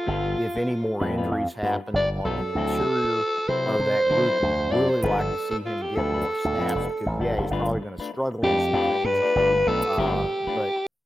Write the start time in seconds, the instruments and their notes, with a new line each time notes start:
Already playing: alto saxophone F4
0.06 slap bass G1, clean electric guitar G3 B3 F4 A4
0.56 muted clean electric guitar stroke, muted slap bass stroke
0.70 muted clean electric guitar stroke
0.85 muted clean electric guitar stroke
1.00 slap bass F2, clean electric guitar G3 B3 F4 B4
1.18 clean electric guitar G3 B3 F4 B4
1.32 slap bass F2, muted clean electric guitar stroke
1.63 slap bass G2, clean electric guitar G3 B3 F4 B4
1.80 muted clean electric guitar stroke
1.93 slap bass G1, alto saxophone D5, muted clean electric guitar stroke
2.25 slap bass B1, clean electric guitar G3 B3 F4 A4, alto saxophone A4
2.42 muted clean electric guitar stroke
2.55 slap bass D2, clean electric guitar F#3 C4 E4 A4
3.04 muted slap bass stroke, muted clean electric guitar stroke
3.19 muted clean electric guitar stroke
3.37 muted clean electric guitar stroke
3.49 slap bass C3, clean electric guitar F#3 C4 E4 B4, alto saxophone C5
3.66 clean electric guitar F#3 C4 E4 B4
3.79 slap bass C3, muted clean electric guitar stroke
3.97 muted clean electric guitar stroke
4.09 slap bass D3, clean electric guitar F#3 C4 E4 B4
4.26 clean electric guitar F#3 C4 E4 B4
4.42 slap bass D2
4.71 slap bass F#2, clean electric guitar F#3 C4 E4 A4, alto saxophone D5
4.89 alto saxophone C5, muted clean electric guitar stroke
5.02 slap bass G1, clean electric guitar F3 B3 D4 A4, alto saxophone B4
5.20 alto saxophone A4
5.51 alto saxophone A4, muted slap bass stroke, muted clean electric guitar stroke
5.65 alto saxophone F4, muted clean electric guitar stroke
5.82 alto saxophone G4, muted clean electric guitar stroke
5.95 slap bass D2, clean electric guitar F3 B3 D4 B4, alto saxophone A4
6.14 clean electric guitar F3 B3 D4 B4
6.30 muted clean electric guitar stroke
6.45 slap bass D2, muted clean electric guitar stroke
6.58 slap bass F2, clean electric guitar F3 B3 D4 B4
6.75 slap bass F1, clean electric guitar F3 B3 D4 B4
6.90 muted clean electric guitar stroke
7.06 slap bass A1, muted clean electric guitar stroke
7.20 slap bass G1, clean electric guitar F3 B3 D4 A4
7.37 slap bass F#1, clean electric guitar F3 B3 D4 A4
7.50 slap bass G1, clean electric guitar A3 D4 F4 B4
7.68 muted clean electric guitar stroke
7.82 muted clean electric guitar stroke
7.98 clean electric guitar A3 D4 F4 B4, muted slap bass stroke
8.14 muted clean electric guitar stroke
8.31 muted clean electric guitar stroke
8.42 slap bass F2, clean electric guitar A3 D4 F4 B4, alto saxophone G4
8.61 muted clean electric guitar stroke
8.73 slap bass F2, clean electric guitar A3 D4 F4 B4
9.04 slap bass G2, alto saxophone B4, muted clean electric guitar stroke
9.22 clean electric guitar A3 D4 F4 D5
9.35 slap bass G1, clean electric guitar A3 D4 F4 D5
9.54 muted clean electric guitar stroke
9.66 slap bass B1, clean electric guitar A3 D4 F4 B4, alto saxophone A4
9.97 slap bass G1, clean electric guitar A3 D4 F4 B4, alto saxophone G4
10.15 muted clean electric guitar stroke
10.29 muted clean electric guitar stroke
10.47 clean electric guitar A3 D4 F4 B4, muted slap bass stroke
10.60 muted clean electric guitar stroke
10.76 muted clean electric guitar stroke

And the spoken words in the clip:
if any more injuries happen on the interior of that group, you'd really like to see him get more snaps because, yeah, he's probably going to struggle in some things. Uh, but